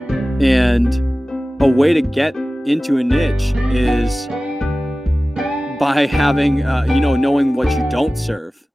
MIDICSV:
0, 0, Header, 1, 5, 480
1, 0, Start_track
1, 0, Key_signature, 1, "major"
1, 0, Tempo, 754907
1, 57, Time_signature, 4, 2, 24, 8
1, 5330, End_track
2, 0, Start_track
2, 0, Title_t, "Ukulele"
2, 0, Program_c, 0, 24
2, 0, Note_on_c, 0, 74, 72
2, 72, Note_off_c, 0, 74, 0
2, 78, Note_on_c, 0, 72, 74
2, 81, Note_on_c, 0, 64, 49
2, 522, Note_off_c, 0, 64, 0
2, 522, Note_off_c, 0, 72, 0
2, 1989, Note_on_c, 0, 74, 89
2, 1996, Note_on_c, 0, 67, 67
2, 2249, Note_off_c, 0, 67, 0
2, 2267, Note_off_c, 0, 74, 0
2, 2269, Note_on_c, 0, 76, 83
2, 2274, Note_on_c, 0, 67, 67
2, 2451, Note_off_c, 0, 67, 0
2, 2463, Note_on_c, 0, 78, 96
2, 2468, Note_off_c, 0, 76, 0
2, 2470, Note_on_c, 0, 71, 68
2, 2726, Note_off_c, 0, 71, 0
2, 2740, Note_off_c, 0, 78, 0
2, 2743, Note_on_c, 0, 79, 96
2, 2748, Note_on_c, 0, 71, 72
2, 3396, Note_off_c, 0, 71, 0
2, 3420, Note_off_c, 0, 79, 0
2, 3423, Note_on_c, 0, 81, 97
2, 3428, Note_on_c, 0, 74, 75
2, 3877, Note_off_c, 0, 74, 0
2, 3904, Note_on_c, 0, 79, 95
2, 3910, Note_on_c, 0, 71, 74
2, 3914, Note_off_c, 0, 81, 0
2, 4358, Note_off_c, 0, 71, 0
2, 4377, Note_off_c, 0, 79, 0
2, 4383, Note_on_c, 0, 79, 88
2, 4388, Note_on_c, 0, 71, 64
2, 4836, Note_off_c, 0, 71, 0
2, 4868, Note_off_c, 0, 79, 0
2, 4871, Note_on_c, 0, 79, 84
2, 4873, Note_on_c, 0, 69, 64
2, 4941, Note_off_c, 0, 79, 0
2, 4941, Note_on_c, 0, 78, 84
2, 5319, Note_off_c, 0, 69, 0
2, 5330, Note_off_c, 0, 78, 0
2, 5330, End_track
3, 0, Start_track
3, 0, Title_t, "Ukulele"
3, 0, Program_c, 1, 24
3, 56, Note_on_c, 1, 67, 72
3, 60, Note_on_c, 1, 60, 74
3, 60, Note_on_c, 1, 64, 74
3, 65, Note_on_c, 1, 72, 79
3, 533, Note_off_c, 1, 60, 0
3, 533, Note_off_c, 1, 67, 0
3, 536, Note_off_c, 1, 64, 0
3, 536, Note_on_c, 1, 67, 57
3, 540, Note_on_c, 1, 60, 59
3, 541, Note_off_c, 1, 72, 0
3, 544, Note_on_c, 1, 64, 64
3, 547, Note_on_c, 1, 72, 60
3, 807, Note_off_c, 1, 72, 0
3, 815, Note_off_c, 1, 64, 0
3, 815, Note_on_c, 1, 72, 54
3, 818, Note_off_c, 1, 67, 0
3, 820, Note_off_c, 1, 60, 0
3, 822, Note_on_c, 1, 64, 49
3, 831, Note_on_c, 1, 60, 44
3, 1011, Note_off_c, 1, 60, 0
3, 1012, Note_off_c, 1, 64, 0
3, 1015, Note_off_c, 1, 72, 0
3, 1015, Note_on_c, 1, 67, 80
3, 1019, Note_on_c, 1, 60, 85
3, 1019, Note_on_c, 1, 64, 86
3, 1023, Note_on_c, 1, 72, 86
3, 1488, Note_off_c, 1, 60, 0
3, 1488, Note_off_c, 1, 67, 0
3, 1490, Note_on_c, 1, 67, 65
3, 1492, Note_off_c, 1, 64, 0
3, 1495, Note_off_c, 1, 72, 0
3, 1496, Note_on_c, 1, 60, 67
3, 1500, Note_on_c, 1, 64, 71
3, 1502, Note_on_c, 1, 72, 65
3, 1767, Note_off_c, 1, 72, 0
3, 1772, Note_off_c, 1, 64, 0
3, 1775, Note_off_c, 1, 67, 0
3, 1775, Note_on_c, 1, 72, 57
3, 1778, Note_off_c, 1, 60, 0
3, 1780, Note_on_c, 1, 64, 52
3, 1787, Note_on_c, 1, 60, 44
3, 1967, Note_on_c, 1, 71, 69
3, 1969, Note_off_c, 1, 60, 0
3, 1971, Note_off_c, 1, 72, 0
3, 1971, Note_on_c, 1, 62, 69
3, 1972, Note_off_c, 1, 64, 0
3, 1974, Note_on_c, 1, 74, 79
3, 1975, Note_on_c, 1, 67, 77
3, 2446, Note_off_c, 1, 71, 0
3, 2449, Note_on_c, 1, 71, 56
3, 2451, Note_off_c, 1, 62, 0
3, 2453, Note_on_c, 1, 62, 63
3, 2454, Note_off_c, 1, 67, 0
3, 2457, Note_off_c, 1, 74, 0
3, 2457, Note_on_c, 1, 67, 64
3, 2460, Note_on_c, 1, 74, 69
3, 2718, Note_off_c, 1, 74, 0
3, 2726, Note_on_c, 1, 74, 46
3, 2727, Note_off_c, 1, 67, 0
3, 2731, Note_off_c, 1, 62, 0
3, 2734, Note_on_c, 1, 67, 44
3, 2735, Note_off_c, 1, 71, 0
3, 2739, Note_on_c, 1, 62, 38
3, 2923, Note_off_c, 1, 62, 0
3, 2926, Note_off_c, 1, 67, 0
3, 2928, Note_on_c, 1, 71, 69
3, 2929, Note_off_c, 1, 74, 0
3, 2931, Note_on_c, 1, 62, 71
3, 2934, Note_on_c, 1, 67, 79
3, 2936, Note_on_c, 1, 74, 79
3, 3403, Note_off_c, 1, 71, 0
3, 3406, Note_on_c, 1, 71, 57
3, 3407, Note_off_c, 1, 62, 0
3, 3410, Note_on_c, 1, 62, 64
3, 3413, Note_off_c, 1, 67, 0
3, 3414, Note_off_c, 1, 74, 0
3, 3415, Note_on_c, 1, 67, 66
3, 3417, Note_on_c, 1, 74, 65
3, 3682, Note_off_c, 1, 74, 0
3, 3690, Note_on_c, 1, 74, 49
3, 3692, Note_off_c, 1, 67, 0
3, 3693, Note_off_c, 1, 71, 0
3, 3695, Note_off_c, 1, 62, 0
3, 3699, Note_on_c, 1, 67, 44
3, 3703, Note_on_c, 1, 62, 42
3, 3885, Note_off_c, 1, 62, 0
3, 3889, Note_off_c, 1, 67, 0
3, 3890, Note_on_c, 1, 71, 67
3, 3893, Note_off_c, 1, 74, 0
3, 3893, Note_on_c, 1, 62, 76
3, 3896, Note_on_c, 1, 67, 77
3, 3900, Note_on_c, 1, 74, 86
3, 4363, Note_off_c, 1, 71, 0
3, 4370, Note_on_c, 1, 71, 56
3, 4371, Note_off_c, 1, 67, 0
3, 4372, Note_off_c, 1, 62, 0
3, 4374, Note_on_c, 1, 62, 61
3, 4379, Note_off_c, 1, 74, 0
3, 4379, Note_on_c, 1, 67, 63
3, 4382, Note_on_c, 1, 74, 58
3, 4645, Note_off_c, 1, 74, 0
3, 4651, Note_off_c, 1, 67, 0
3, 4653, Note_on_c, 1, 74, 44
3, 4656, Note_off_c, 1, 71, 0
3, 4658, Note_off_c, 1, 62, 0
3, 4659, Note_on_c, 1, 67, 43
3, 4664, Note_on_c, 1, 62, 41
3, 4848, Note_off_c, 1, 62, 0
3, 4851, Note_off_c, 1, 74, 0
3, 4853, Note_on_c, 1, 72, 71
3, 4854, Note_off_c, 1, 67, 0
3, 4856, Note_on_c, 1, 62, 73
3, 4857, Note_on_c, 1, 66, 82
3, 4860, Note_on_c, 1, 69, 78
3, 5327, Note_off_c, 1, 72, 0
3, 5330, Note_off_c, 1, 62, 0
3, 5330, Note_off_c, 1, 66, 0
3, 5330, Note_off_c, 1, 69, 0
3, 5330, End_track
4, 0, Start_track
4, 0, Title_t, "Steel-string acoustic guitar"
4, 0, Program_c, 2, 25
4, 57, Note_on_c, 2, 55, 58
4, 511, Note_off_c, 2, 55, 0
4, 1973, Note_on_c, 2, 59, 70
4, 2237, Note_off_c, 2, 59, 0
4, 2253, Note_on_c, 2, 60, 73
4, 2440, Note_off_c, 2, 60, 0
4, 2447, Note_on_c, 2, 62, 74
4, 2714, Note_off_c, 2, 62, 0
4, 2732, Note_on_c, 2, 62, 80
4, 3388, Note_off_c, 2, 62, 0
4, 3409, Note_on_c, 2, 62, 83
4, 3868, Note_off_c, 2, 62, 0
4, 3889, Note_on_c, 2, 62, 79
4, 4348, Note_off_c, 2, 62, 0
4, 4372, Note_on_c, 2, 62, 72
4, 4829, Note_off_c, 2, 62, 0
4, 4859, Note_on_c, 2, 62, 80
4, 5313, Note_off_c, 2, 62, 0
4, 5330, End_track
5, 0, Start_track
5, 0, Title_t, "Upright bass"
5, 0, Program_c, 3, 32
5, 60, Note_on_c, 3, 36, 97
5, 683, Note_off_c, 3, 36, 0
5, 1017, Note_on_c, 3, 43, 91
5, 1200, Note_off_c, 3, 43, 0
5, 1298, Note_on_c, 3, 43, 81
5, 1427, Note_off_c, 3, 43, 0
5, 1975, Note_on_c, 3, 31, 98
5, 2600, Note_off_c, 3, 31, 0
5, 2932, Note_on_c, 3, 38, 88
5, 3117, Note_off_c, 3, 38, 0
5, 3216, Note_on_c, 3, 38, 79
5, 3346, Note_off_c, 3, 38, 0
5, 3893, Note_on_c, 3, 38, 99
5, 4519, Note_off_c, 3, 38, 0
5, 4853, Note_on_c, 3, 38, 87
5, 5038, Note_off_c, 3, 38, 0
5, 5134, Note_on_c, 3, 33, 79
5, 5264, Note_off_c, 3, 33, 0
5, 5330, End_track
0, 0, End_of_file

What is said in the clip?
And a way to get into a niche is by having, uh, you know, knowing what you don't serve,